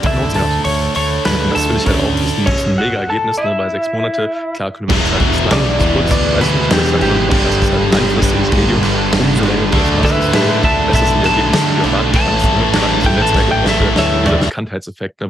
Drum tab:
CC |----------------|x---------------|x-x-x-x-x-x-x-x-|x-x-x-x-x-x-x-x-|
HH |o-o-o-o-o-o-o-o-|----------------|----------------|----------------|
SD |--------o-------|----------------|----o-----o-o---|----o-----o-o---|
FT |----------------|----------------|----------------|----------------|
BD |o-----------o---|o---------------|o-o---o-o-------|o-o---o-o-------|

CC |x-x-x-x-x-x-x-x-|x-x-x-x---------|
HH |----------------|----------------|
SD |----o-----o-o---|----o---o-o-o--o|
FT |----------------|--------------o-|
BD |o-o---o-o-------|o-o---o-o--o----|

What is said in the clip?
Lohnt sich absolut. Und, und das finde ich halt auch, ist ein, ist ein mega Ergebnis, ne? Bei sechs Monate, klar könnte man jetzt sagen, ist lang, ist kurz, weiß ich nicht, aber ich sag mal, ein Podcast ist halt ein langfristiges Medium. Umso ja. länger du das machst, desto besser sind die Ergebnisse, die du erwarten kannst. Ne? Gerade diese Netzwerkeffekte, dieser Bekanntheitseffekt, ne?